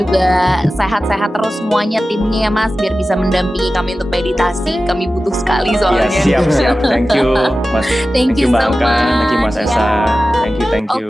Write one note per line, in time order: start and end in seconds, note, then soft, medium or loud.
0.02 0.37 C#2 loud
0.02 0.96 F3 medium
0.02 0.97 B3 medium
0.02 0.97 C#4 medium
0.06 0.98 D#4 medium
0.06 1.91 F4 medium
0.06 0.99 G#4 medium
0.46 0.62 C#2 medium
0.74 0.89 G#1 medium
1.00 1.13 C#2 medium
1.00 1.37 F3 loud
1.00 1.37 B3 medium
1.00 1.37 C#4 medium
1.00 1.38 D#4 medium
1.00 1.38 G#4 loud
1.43 1.67 C#5 loud
1.71 1.78 B4 loud
1.98 2.73 A#4 loud
2.18 2.53 F#1 medium
2.18 3.12 F#3 medium
2.18 3.13 A#3 medium
2.18 3.13 C#4 medium
2.23 3.14 F4 medium
2.23 3.15 G#4 medium
2.63 2.78 F#1 medium
2.79 3.27 D#5 loud
2.90 3.05 C#2 loud
3.14 3.48 F#1 medium
3.14 4.32 F#3 medium
3.14 4.33 A#3 medium
3.14 4.34 C#4 medium
3.18 4.35 F4 medium
3.18 4.36 G#4 loud
3.32 3.58 C#5 loud
3.56 3.89 F#1 loud
3.56 4.08 A#4 loud
3.97 4.29 F#1 medium
4.13 4.38 B4 medium
4.34 4.69 F#1 medium
4.34 5.28 F#3 medium
4.34 5.29 A#3 medium
4.34 5.29 C#4 medium
4.38 5.30 F4 medium
4.38 5.31 G#4 medium
4.38 4.46 A#4 loud
4.66 5.49 F4 loud
4.79 4.94 F#1 medium
5.06 5.22 C#2 loud
5.30 5.65 F#1 medium
5.30 5.68 F#3 loud
5.30 5.69 A#3 medium
5.30 5.69 C#4 medium
5.30 5.69 F4 medium
5.30 5.70 G#4 loud
5.47 5.68 F#4 medium
5.68 6.24 F#3 loud
5.68 6.25 A#3 medium
5.68 5.73 F5 medium
5.72 6.05 F#1 loud
5.72 6.25 C#4 medium
5.72 6.26 F4 medium
5.72 6.26 G#4 loud
5.72 5.98 D#5 medium
6.02 6.28 C#5 loud
6.14 6.46 B1 medium
6.28 7.04 B4 medium
6.50 6.86 B1 loud
6.50 7.44 F#3 medium
6.50 7.45 B3 medium
6.50 7.46 C#4 medium
6.55 7.47 D#4 medium
6.55 7.47 G#4 loud
6.95 7.11 B1 medium
7.10 7.64 D#5 loud
7.23 7.38 F#1 medium
7.46 7.81 B1 medium
7.46 8.65 F#3 medium
7.46 8.66 B3 medium
7.46 8.67 C#4 medium
7.51 8.68 D#4 medium
7.51 8.68 G#4 medium
7.64 7.90 C#5 loud
7.89 8.21 B1 loud
7.89 8.45 A#4 loud
8.31 8.62 B1 medium
8.46 8.72 B4 medium
8.67 9.02 C#2 loud
8.67 9.61 F3 medium
8.67 9.62 B3 medium
8.67 9.62 C#4 medium
8.72 9.63 D#4 medium
8.72 8.99 G#4 loud
8.72 9.64 G#4 loud
8.98 9.81 D#4 loud
9.11 9.27 C#2 medium
9.38 9.54 G#1 loud
9.64 9.97 C#2 loud
9.64 10.01 F3 medium
9.64 10.01 B3 medium
9.64 10.02 C#4 medium
9.64 10.02 D#4 medium
9.64 10.03 G#4 loud
9.79 10.06 F4 medium
10.05 10.37 C#2 loud
10.05 10.31 C#5 medium
10.34 10.60 B4 medium
10.47 10.78 G#1 medium
10.60 10.79 A#4 loud